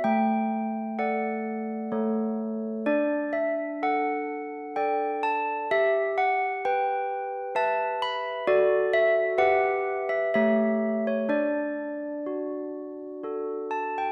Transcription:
\new Staff \with { instrumentName = "Handbells" } { \time 3/4 \key d \major \tempo 4 = 64 << { g''4 fis''4. r8 | d''8 e''8 fis''4 g''8 a''8 | e''8 fis''8 g''4 a''8 b''8 | d''8 e''8 fis''8. e''16 e''8. cis''16 |
d''2~ d''8 a''16 g''16 | } \\ { a4 <a' d''>4 <a a' cis''>4 | d'4 a'4 <a' d''>4 | g'4 b'4 <b' e''>4 | <fis' a'>4 <g' b' e''>4 <a g' cis''>4 |
d'4 fis'4 <fis' a'>4 | } >> }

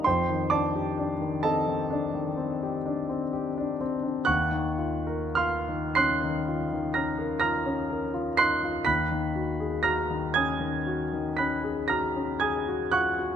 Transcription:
\new Staff \with { instrumentName = "Grand piano" } { \time 9/8 \key ees \dorian \tempo 4. = 41 << { <c'' g'' c'''>8 <d'' a'' d'''>4 <a' ees'' a''>2~ <a' ees'' a''>8 r8 | <ges'' des''' ges'''>4 <f'' c''' f'''>8 <c''' ges''' c''''>4 <bes'' f''' bes'''>8 <bes'' f''' bes'''>4 <c''' ges''' c''''>8 | <b'' fis''' b'''>4 <bes'' f''' bes'''>8 <gis'' dis''' gis'''>4 <b'' fis''' b'''>8 <bes'' f''' bes'''>8 <gis'' dis''' gis'''>8 <fis'' cis''' fis'''>8 | } \\ { f,16 ees16 d'16 g'16 d'16 ees16 c'16 ees16 d'16 ees16 c'16 g'16 d'16 c'16 g'16 d'16 c'16 d'16 | ees,16 ees16 f'16 bes'16 f'16 ees16 des'16 ees16 f'16 ees16 des'16 bes'16 f'16 des'16 bes'16 f'16 ees'16 f'16 | dis,16 dis16 fis'16 gis'16 fis'16 dis16 cis'16 dis16 fis'16 dis16 cis'16 gis'16 fis'16 cis'16 gis'16 fis'16 f'16 fis'16 | } >> }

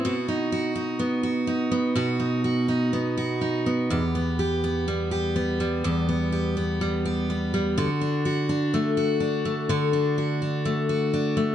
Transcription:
\new Staff \with { instrumentName = "Steel-string acoustic guitar" } { \time 4/4 \key e \minor \tempo 4 = 62 <b, fis'>16 dis'16 fis'16 dis'16 b16 fis'16 dis'16 b16 <b, fis'>16 dis'16 fis'16 dis'16 b16 fis'16 dis'16 b16 | <e, g'>16 b16 g'16 b16 g16 g'16 b16 g16 <e, g'>16 b16 g'16 b16 g16 g'16 b16 g16 | <d fis'>16 d'16 fis'16 d'16 a16 fis'16 d'16 a16 <d fis'>16 d'16 fis'16 d'16 a16 fis'16 d'16 a16 | }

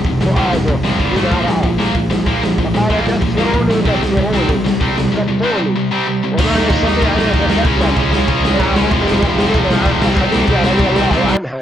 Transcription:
<<
  \new Staff \with { instrumentName = "Distorted electric guitar" } { \time 4/4 \key c \mixolydian \tempo 4 = 190 r1 | r1 | r1 | r1 |
r1 | <ees g bes ees'>4. <ees g bes ees'>2~ <ees g bes ees'>8 | <des aes des' f'>4. <des aes des' f'>2~ <des aes des' f'>8 | <f a c' f'>4. <f a c' f'>2 <c e g c' e'>8~ |
<c e g c' e'>4 <c e g c' e'>2~ <c e g c' e'>8 r8 | }
  \new Staff \with { instrumentName = "Distorted electric guitar" } { \clef bass \time 4/4 \key c \mixolydian <f, c>8 <f, c>8 <f, c f>8 <f, c>8 <f, c>8 <f, c f>8 <g, d g>8 <a, e a>8 | <bes, f bes>8 <bes, f>8 <bes, f>8 <bes, f bes>8 <bes, f>8 <bes, f>8 <bes, f bes>8 <bes, f>8 | <bes, f>8 <bes, f>8 <bes, f bes>8 <bes, f>8 <bes, f>8 <bes, f bes>8 <bes, f>8 <bes, f>8 | <c g c'>8 <c g>8 <c g>8 <c g c'>8 <c g>8 <c g>8 <c g c'>8 <c g>8 |
<c g>8 <c g>8 <c g c'>8 <c g>8 <c g>8 <c g c'>8 <c g>8 <c g>8 | <ees bes ees'>8 <ees bes ees'>8 <ees bes ees'>8 <ees bes ees'>8 <ees bes ees'>8 <ees bes ees'>8 <ees bes ees'>8 <ees bes ees'>8 | <des aes des'>8 <des aes des'>8 <des aes des'>8 <des aes des'>8 <des aes des'>8 <des aes des'>8 <des aes des'>8 <des aes des'>8 | <f, c f>8 <f, c f>8 <f, c f>8 <f, c f>8 <f, c f>8 <f, c f>8 <f, c f>8 <c g c'>8 |
<c g c'>8 <c g c'>8 <c g c'>8 <c g c'>8 <c g c'>8 <c g c'>8 <c g c'>8 <c g c'>8 | }
  \new Staff \with { instrumentName = "Overdriven electric guitar" } { \clef bass \time 4/4 \key c \mixolydian <f, c>8 <f, c>8 <f, c f>8 <f, c>8 <f, c>8 <f, c f>8 <g, d g>8 <a, e a>8 | <bes, f bes>8 <bes, f>8 <bes, f>8 <bes, f bes>8 <bes, f>8 <bes, f>8 <bes, f bes>8 <bes, f>8 | <bes, f>8 <bes, f>8 <bes, f bes>8 <bes, f>8 <bes, f>8 <bes, f bes>8 <bes, f>8 <bes, f>8 | <c g c'>8 <c g>8 <c g>8 <c g c'>8 <c g>8 <c g>8 <c g c'>8 <c g>8 |
<c g>8 <c g>8 <c g c'>8 <c g>8 <c g>8 <c g c'>8 <c g>8 <c g>8 | <ees bes ees'>8 <ees bes ees'>8 <ees bes ees'>8 <ees bes ees'>8 <ees bes ees'>8 <ees bes ees'>8 <ees bes ees'>8 <ees bes ees'>8 | <des aes des'>8 <des aes des'>8 <des aes des'>8 <des aes des'>8 <des aes des'>8 <des aes des'>8 <des aes des'>8 <des aes des'>8 | <f, c f>8 <f, c f>8 <f, c f>8 <f, c f>8 <f, c f>8 <f, c f>8 <f, c f>8 <c g c'>8 |
<c g c'>8 <c g c'>8 <c g c'>8 <c g c'>8 <c g c'>8 <c g c'>8 <c g c'>8 <c g c'>8 | }
  \new Staff \with { instrumentName = "Picked electric bass" } { \clef bass \time 4/4 \key c \mixolydian f,,8 f,,8 c,8 f,,8 f,,8 ges,,8 g,,8 a,,8 | bes,,8 bes,,8 bes,,8 bes,,8 bes,,8 bes,,8 bes,,4 | bes,,8 bes,,8 f,8 bes,,8 bes,,8 f,8 bes,,8 bes,,8 | c,8 c,8 c,8 c,8 c,8 c,8 c,4 |
r1 | ees,4 ees,4 ees,8 bes,,8 ees,8 ees,8 | des,4 des,4 des,4 des,4 | f,,4 f,,4 f,,8 c,8 f,,8 c,8 |
c,4 c,4 c,4 c,4 | }
  \new DrumStaff \with { instrumentName = "Drums" } \drummode { \time 4/4 <hho bd>8 sn8 <hho bd>8 sn8 <hho bd>8 sn8 <hho bd>8 sn8 | <hho bd>8 sn8 <hho bd>8 sn8 <hho bd>8 sn8 <hho bd>8 sn8 | <hho bd>8 sn8 <hho bd>8 sn8 <hho bd>8 sn8 <hho bd>8 sn8 | <hho bd>8 sn8 <hho bd>8 sn8 <hho bd>8 sn8 <hho bd>8 sn8 |
r4 r4 r4 r4 | <cymc bd>8 sn8 <cymc bd>8 sn8 <cymc bd>8 sn8 <cymc bd>8 sn8 | <cymc bd>8 sn8 <cymc bd>8 sn8 <cymc bd>8 sn8 <cymc bd>8 sn8 | <cymc bd>8 sn8 <cymc bd>8 sn8 <cymc bd>8 sn8 <cymc bd>8 sn8 |
<cymc bd>8 sn8 <cymc bd>8 sn8 <cymc bd>8 sn8 <bd sn>8 sn8 | }
>>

